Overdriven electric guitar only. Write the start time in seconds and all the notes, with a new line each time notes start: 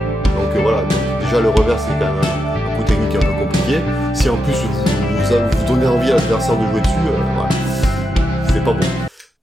Already playing: D3 G3 D4 G4 A4
0.24 G3 D4 G4
0.29 A4
0.90 G3 D4 G4
0.95 A4
1.56 D3 G3 D4 G4 A4
2.55 G4 A4
2.60 D4
2.87 G3 D4 G4
2.92 A4
3.53 G3 D4 G4
3.58 A4
4.19 C3 E3 G3 C4 E4 C5
5.18 C4 E4 C5
5.23 G3
5.51 G3 C4 E4
5.56 C5
6.17 G3 C4 E4
6.22 C5
6.82 C3 E3 G3
6.87 C4 E4 C5
8.15 G3 C4 E4
8.20 C5
8.81 G3 C4 E4
8.85 C5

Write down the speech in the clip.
Donc euh, voilà, donc déjà le revers c'est quand même un, un coup technique un peu compliqué. Si en plus vous vous, vous donnez envie à l'adversaire de jouer dessus, euh, voilà, c'est pas bon.